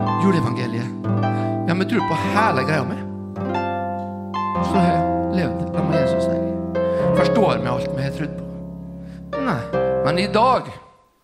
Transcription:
0.00 1.03 A2 medium
0.00 1.07 G3 medium
0.00 2.64 A3 medium
0.00 1.12 B3 medium
0.00 1.16 D4 medium
0.00 2.37 E4 medium
0.00 1.22 E5 medium
0.00 1.21 G5 loud
0.00 1.59 B5 medium
0.06 2.37 A5 medium
0.06 3.96 C6 loud
1.04 2.31 A2 medium
1.09 2.22 G3 medium
1.13 2.36 B3 medium
1.17 4.72 D4 medium
1.23 2.41 E5 medium
1.23 1.99 G5 loud
1.99 5.90 G5 medium
1.99 2.41 B5 loud
2.18 3.34 G2 medium
2.23 3.39 G3 medium
2.23 3.44 C4 medium
2.33 3.48 F4 medium
2.37 3.53 A5 medium
2.37 4.74 D6 loud
3.36 4.66 G2 medium
3.40 4.58 G3 medium
3.45 4.64 C4 medium
3.49 7.39 F4 medium
3.54 4.74 F5 medium
3.54 4.34 A5 loud
4.34 4.73 A5 medium
4.34 7.21 C6 loud
4.55 5.72 F2 medium
4.59 5.78 G3 medium
4.65 5.82 C4 medium
4.65 5.87 E4 medium
4.74 8.65 F5 medium
4.74 7.21 A5 loud
5.74 7.11 F2 medium
5.79 7.13 G3 medium
5.83 7.15 C4 medium
5.88 7.18 E4 medium
5.92 6.74 C5 medium
5.92 7.20 E5 loud
6.75 7.21 A4 medium
6.75 7.20 C5 medium
6.99 9.67 C#2 medium
7.03 9.69 F3 medium
7.08 10.56 B3 medium
7.13 9.74 D#4 medium
7.13 9.76 C#5 loud
7.18 9.77 G#4 medium
9.33 9.78 A#4 medium
9.33 10.01 D5 medium
9.73 10.56 C2 medium
9.73 10.52 G4 medium
9.73 10.56 C5 medium
10.52 10.56 B4 medium

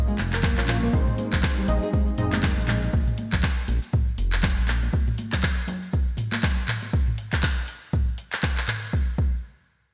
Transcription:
0.00 0.16 A#3 medium
0.00 0.16 C#4 medium
0.00 0.16 F4 medium
0.00 0.16 D#5 loud
0.08 0.17 G#3 medium
0.08 shaker soft
0.18 0.59 F1 loud
0.18 clap medium
0.18 open hi-hat medium
0.18 muted conga medium
0.33 0.38 A#4 medium
0.33 clap medium
0.33 open hi-hat soft
0.33 shaker medium
0.43 0.57 A#3 loud
0.43 kick loud
0.43 clap loud
0.43 low conga loud
0.43 shaker medium
0.58 0.90 A#1 medium
0.58 0.91 A#3 medium
0.58 0.91 C#4 medium
0.58 0.91 F4 medium
0.58 0.91 C#5 loud
0.58 clap medium
0.58 muted conga soft
0.58 shaker soft
0.68 0.76 F4 medium
0.68 clap loud
0.68 mid tom medium
0.68 open hi-hat medium
0.68 high conga medium
0.83 0.92 A#3 loud
0.83 muted conga medium
0.83 shaker medium
0.93 1.05 A#1 loud
0.93 1.01 D#3 medium
0.93 1.66 G#3 medium
0.93 1.66 C4 medium
0.93 1.66 D#4 medium
0.93 1.66 C5 loud
0.93 kick loud
0.93 high conga medium
0.93 shaker medium
1.08 mid tom medium
1.08 muted conga medium
1.08 shaker soft
1.18 1.32 G#3 medium
1.18 open hi-hat medium
1.18 high conga loud
1.33 1.41 A#1 medium
1.33 kick medium
1.33 clap medium
1.33 muted conga soft
1.33 low conga medium
1.33 shaker medium
1.43 kick loud
1.43 clap loud
1.43 shaker medium
1.58 1.67 G3 medium
1.58 shaker soft
1.68 1.80 A#1 loud
1.68 2.16 G#3 loud
1.68 2.16 C4 medium
1.68 2.16 D#4 medium
1.68 2.16 D#5 loud
1.68 open hi-hat medium
1.68 muted conga medium
1.68 high conga medium
1.68 low conga medium
1.83 1.88 G#4 medium
1.83 shaker medium
1.93 2.07 G#3 loud
1.93 kick loud
1.93 muted conga soft
1.93 shaker medium
2.08 shaker soft
2.18 2.59 F1 loud
2.18 2.91 G#3 loud
2.18 2.91 C4 medium
2.18 2.26 D#4 medium
2.18 2.91 D#4 medium
2.18 2.91 D#5 loud
2.18 mid tom loud
2.18 open hi-hat medium
2.18 muted conga medium
2.33 2.42 G#3 medium
2.33 clap medium
2.33 high conga loud
2.33 shaker medium
2.43 2.51 D#3 medium
2.43 kick loud
2.43 clap loud
2.43 low conga loud
2.43 shaker medium
2.58 2.90 A#1 medium
2.58 muted conga soft
2.58 shaker soft
2.68 2.82 G#3 medium
2.68 clap medium
2.68 mid tom medium
2.68 open hi-hat medium
2.83 muted conga medium
2.83 shaker medium
2.93 3.05 A#1 loud
2.93 kick loud
2.93 high conga medium
2.93 shaker medium
3.08 mid tom medium
3.08 muted conga medium
3.08 shaker soft
3.18 open hi-hat medium
3.18 high conga loud
3.32 3.41 A#1 medium
3.32 kick medium
3.32 clap medium
3.32 muted conga soft
3.32 low conga medium
3.32 shaker medium
3.43 kick loud
3.43 clap loud
3.43 shaker medium
3.58 shaker soft
3.68 3.80 A#1 loud
3.68 open hi-hat loud
3.68 muted conga medium
3.68 high conga medium
3.83 shaker medium
3.93 kick loud
3.93 mid tom medium
3.93 muted conga soft
3.93 shaker medium
4.08 shaker soft
4.18 4.59 F1 loud
4.18 open hi-hat medium
4.18 muted conga medium
4.32 clap medium
4.32 open hi-hat soft
4.32 shaker medium
4.43 kick loud
4.43 clap loud
4.43 low conga loud
4.43 shaker medium
4.58 4.90 A#1 medium
4.58 muted conga soft
4.58 shaker soft
4.67 clap medium
4.67 open hi-hat medium
4.67 high conga medium
4.83 muted conga medium
4.83 shaker medium
4.93 kick loud
4.93 high conga medium
4.93 shaker medium
5.08 mid tom medium
5.08 muted conga medium
5.08 shaker soft
5.18 open hi-hat medium
5.18 high conga medium
5.32 kick medium
5.32 clap medium
5.32 muted conga soft
5.32 low conga loud
5.32 shaker medium
5.43 kick loud
5.43 clap loud
5.43 shaker medium
5.58 shaker soft
5.67 open hi-hat medium
5.67 muted conga medium
5.67 high conga medium
5.67 low conga loud
5.83 shaker medium
5.93 kick loud
5.93 muted conga soft
5.93 shaker medium
6.08 shaker soft
6.17 mid tom loud
6.17 open hi-hat loud
6.17 muted conga medium
6.32 clap medium
6.32 high conga loud
6.32 shaker medium
6.43 kick loud
6.43 clap loud
6.43 low conga loud
6.43 shaker medium
6.56 muted conga soft
6.56 shaker soft
6.68 clap medium
6.68 mid tom medium
6.68 open hi-hat loud
6.82 muted conga soft
6.82 shaker medium
6.93 kick loud
6.93 shaker medium
7.08 mid tom medium
7.08 shaker soft
7.18 open hi-hat medium
7.33 kick medium
7.33 clap medium
7.33 shaker medium
7.43 kick loud
7.43 clap loud
7.43 shaker medium
7.58 shaker soft
7.68 open hi-hat loud
7.83 shaker medium
7.93 kick loud
7.93 mid tom medium
7.93 shaker medium
8.08 shaker soft
8.18 open hi-hat medium
8.33 clap medium
8.33 open hi-hat medium
8.33 shaker medium
8.43 kick loud
8.43 clap loud
8.43 shaker medium
8.57 clap medium
8.57 shaker soft
8.68 clap loud
8.68 mid tom medium
8.68 open hi-hat medium
8.83 shaker medium
8.93 kick loud
9.18 kick loud

